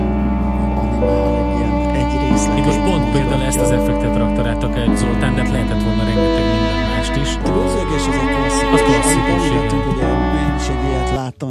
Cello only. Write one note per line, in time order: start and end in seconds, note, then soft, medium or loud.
0.00 1.06 G#3 medium
1.04 2.33 F#3 medium
3.61 4.70 G#3 medium
4.68 4.87 A3 medium
4.88 5.72 B3 medium
5.71 6.17 G#3 medium
6.15 7.45 B3 medium
7.43 10.04 C#4 medium
10.02 10.88 D4 medium